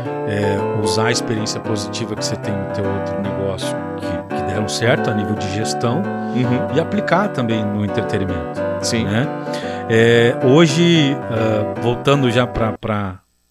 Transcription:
\new Staff \with { instrumentName = "Nylon-string guitar" } { \time 4/4 \key g \major \tempo 4 = 113 << { <c' f' a'>8. <c' f' a'>16 <c' f' a'>8 <c' f' a'>8 <eis b dis'>16 r16 <eis b dis'>8 <eis b dis'>4 | <e b d'>16 r16 <e b d'>8. <e b d'>8. <e b d'>8 r16 <e b d'>8. <e b d'>16 r16 | <a c' fis'>8 <a c' fis'>8. <a c' fis'>8. <a c' fis'>16 r16 <a c' fis'>8. <a c' fis'>8. | <fis b d'>8 <fis b d'>8. <fis b d'>8. <fis b d'>8 r16 <fis b d'>8. <fis b d'>8 |
<f b d'>8 <f b d'>8 r16 <f b d'>8 <f b d'>16 <f b d'>8. <f b d'>8. <f b d'>16 r16 | <g b e'>16 r16 <g b e'>8 r16 <g b e'>8. <g b e'>8 r16 <g b e'>8. <g b e'>8 | } \\ { d4 a,4 cis4 gis,4 | c4 g,4 c4 g,4 | d4 a,4 d4 a,4 | g,4 d4 g,4 d4 |
g,4 d4 g,4 d4 | c4 g,4 c4 g,4 | } >> }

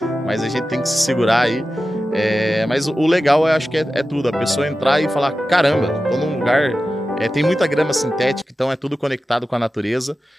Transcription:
<<
  \new Staff \with { instrumentName = "Grand piano" } { \time 3/4 \key g \major \tempo 4 = 86 e'8 g'16 b'16 d''8 c''8 b'8 a'8 | a'4 g'4 r4 | <g' b' e''>16 d''8 c''16 <g' b' d''>8 b'8 <fis' a' c''>16 d''16 c''8 | <d' g' b'>8 a'8 <b d' g'>8 c''8 <d' g' b'>16 a'16 g'8 | }
  \new Staff \with { instrumentName = "Grand piano" } { \clef bass \time 3/4 \key g \major c8 d8 e8 fis16 e16 d16 e16 fis16 a16 | g16 fis16 e16 d16 e8 d16 c16 b,16 c16 d16 e16 | \tuplet 3/2 { g,8 d'8 g8 d'8 b8 d'8 a,8 fis8 <fis c'>8 } | \tuplet 3/2 { b,8 b8 g8 r8 d'8 b8 r8 b8 g8 } | }
>>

